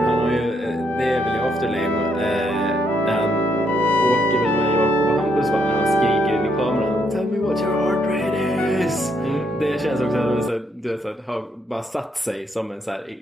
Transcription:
Already playing: bass trombone D#2, trombone F#3, french horn B3, flugelhorn A4, trumpet A5
0.65 bass trombone E2, trombone G3, flugelhorn G4, trumpet G5
1.77 flugelhorn E4, trumpet E5
2.13 flugelhorn B3, trumpet B4
2.50 flugelhorn D4, trumpet D5
2.87 bass trombone A1, french horn C#4, flugelhorn E4, trumpet E5
3.68 flugelhorn B4, trumpet B5
4.44 bass trombone D2, trombone F#3, french horn D4, flugelhorn A4, trumpet A5
5.19 trombone G3, french horn E4, flugelhorn G4, trumpet G5
6.29 flugelhorn F#4, trumpet F#5
6.48 flugelhorn D4, trumpet D5
6.67 bass trombone C#2, french horn A3, flugelhorn E4, trumpet E5
7.43 bass trombone D2, trombone F#3, flugelhorn D4, trumpet D5
8.19 bass trombone G1, trombone E3, french horn B3, flugelhorn E4, trumpet E5
8.58 flugelhorn F#4, trumpet F#5
8.78 flugelhorn E4, trumpet E5
8.97 bass trombone A1, flugelhorn C#4, trumpet C#5
9.79 bass trombone D2, trombone F#3, french horn A3, flugelhorn D4, trumpet D5

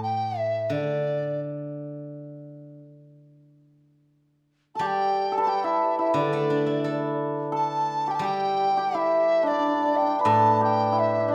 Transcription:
Already playing: guzheng A2
0.02 dizi G5
0.38 dizi E5
0.70 guzheng D3, dizi D5
4.75 hammered dulcimer A4, dizi A5
4.79 guzheng G3, hammered dulcimer G4
4.86 dizi G5
5.32 hammered dulcimer A4, dizi A5
5.38 hammered dulcimer A4 B4
5.42 dizi A5
5.47 hammered dulcimer G4, dizi G5
5.64 hammered dulcimer E4, dizi E5
5.99 hammered dulcimer E4, dizi E5
6.14 guzheng D3, hammered dulcimer D4, dizi D5
6.33 guzheng A3
6.50 guzheng D4
6.66 guzheng E4
6.84 guzheng A4
7.52 hammered dulcimer A4, dizi A5
8.08 hammered dulcimer G4, dizi G5
8.14 dizi A5
8.19 guzheng G3, hammered dulcimer G4
8.24 dizi G5
8.77 hammered dulcimer G4
8.94 hammered dulcimer E4, dizi E5
9.43 hammered dulcimer D4, dizi D5
9.51 hammered dulcimer D4
9.59 hammered dulcimer D4
9.67 hammered dulcimer D4
9.74 hammered dulcimer D4
9.81 hammered dulcimer D4
9.85 hammered dulcimer D4
9.95 hammered dulcimer D4, dizi G5
10.02 hammered dulcimer D4
10.07 hammered dulcimer D4
10.19 hammered dulcimer B4, dizi B5
10.25 guzheng A2, hammered dulcimer A4, dizi A5
10.61 hammered dulcimer G4, dizi G5
10.92 hammered dulcimer E4
10.99 dizi E5
11.20 hammered dulcimer E4
11.28 hammered dulcimer D4

